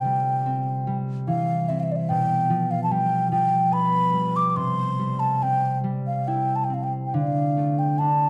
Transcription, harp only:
0.00 2.14 C3 medium
0.00 1.72 A3 soft
0.00 1.33 F4 soft
0.00 1.00 A4 soft
0.05 0.86 G3 soft
0.46 1.69 C4 soft
0.87 2.14 G3 medium
1.27 2.14 E3 soft
1.69 2.16 C4 soft
2.10 4.61 B2 medium
2.50 3.31 F3 soft
2.91 4.12 G3 medium
3.32 4.61 F3 medium
3.72 4.62 B3 medium
4.13 4.61 G3 medium
4.56 7.18 C3 medium
4.99 5.83 G3 soft
5.42 6.70 C4 soft
5.84 7.18 G3 soft
6.28 8.29 E4 soft
6.70 8.29 C4 soft
7.14 8.29 D3 medium
7.57 8.29 A3 soft
8.00 8.29 D4 soft

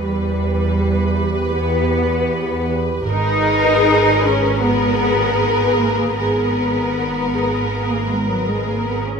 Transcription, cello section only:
0.03 1.57 G3 soft
1.57 2.70 B3 medium
3.12 4.23 D#4 medium
4.26 4.65 C#4 medium
4.64 5.80 B3 medium
5.80 6.18 A#3 soft
6.19 7.88 B3 soft
7.92 8.11 A#3 soft
8.11 8.30 G#3 soft
8.30 8.50 F#3 soft
8.48 8.68 G#3 soft
8.69 8.88 A#3 soft
8.87 9.07 B3 soft
9.06 9.20 C#4 soft

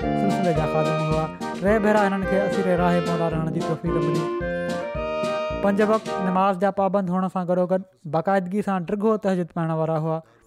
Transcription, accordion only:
0.28 0.40 A#3 medium
0.28 0.41 D4 medium
0.28 0.41 G4 medium
0.84 0.96 A#3 medium
0.84 0.96 D#4 medium
0.84 0.96 G4 medium
1.40 1.52 A#3 medium
1.40 1.52 D#4 medium
1.40 1.53 G4 medium
1.96 2.08 A#3 medium
1.96 2.08 D#4 medium
1.96 2.08 G4 medium
2.52 2.63 A#3 medium
2.52 2.64 D#4 soft
2.52 2.64 G4 medium
3.05 3.17 A3 medium
3.05 3.17 C4 medium
3.05 3.18 F4 medium
3.59 3.72 A3 medium
3.59 3.72 C4 medium
3.59 3.72 F4 medium
4.16 4.27 A#3 medium
4.16 4.27 D4 medium
4.16 4.27 F4 medium
4.68 4.80 A#3 medium
4.68 4.81 D4 medium
4.68 4.81 F4 medium
5.25 5.36 A#3 medium
5.25 5.36 D#4 medium
5.25 5.37 G4 medium
5.80 5.91 A#3 medium
5.80 5.92 D#4 medium
5.80 5.92 G4 medium
6.06 6.33 A#3 medium
6.06 6.33 D#4 medium
6.06 6.33 G4 medium

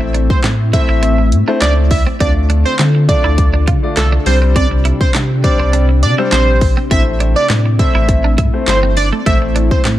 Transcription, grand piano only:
0.00 0.36 A3 medium
0.00 0.36 C4 medium
0.00 0.36 E4 medium
0.00 0.36 C5 medium
0.73 1.16 A3 medium
0.73 1.16 C4 medium
0.73 1.16 E4 medium
0.73 1.16 C5 loud
1.48 1.89 A3 medium
1.48 1.89 C4 medium
1.48 1.89 E4 medium
1.48 1.89 C5 loud
2.20 2.71 A3 medium
2.20 2.71 D4 medium
2.20 2.71 F4 medium
2.20 2.71 D5 medium
3.09 3.51 A3 medium
3.09 3.51 D4 medium
3.09 3.51 F4 medium
3.09 3.51 D5 medium
3.83 4.24 A3 medium
3.83 4.24 D4 medium
3.83 4.24 F4 medium
3.83 4.24 D5 medium
4.26 5.21 G3 medium
4.26 5.21 C4 medium
4.26 5.21 D4 medium
4.26 5.21 C5 medium
5.44 5.86 G3 medium
5.44 5.87 C4 medium
5.44 5.87 D4 medium
5.44 5.87 C5 medium
6.18 6.59 G3 medium
6.18 6.59 C4 medium
6.18 6.60 D4 medium
6.18 6.60 C5 loud
6.91 7.42 A3 medium
6.91 7.42 C4 medium
6.91 7.42 E4 medium
6.91 7.42 C5 medium
7.79 8.22 A3 medium
7.79 8.22 C4 medium
7.79 8.22 E4 medium
7.79 8.22 C5 medium
8.53 8.95 A3 medium
8.53 8.95 C4 medium
8.53 8.95 E4 medium
8.53 8.95 C5 medium
9.26 9.77 A3 medium
9.26 9.77 C4 medium
9.26 9.77 E4 medium
9.26 9.77 C5 medium

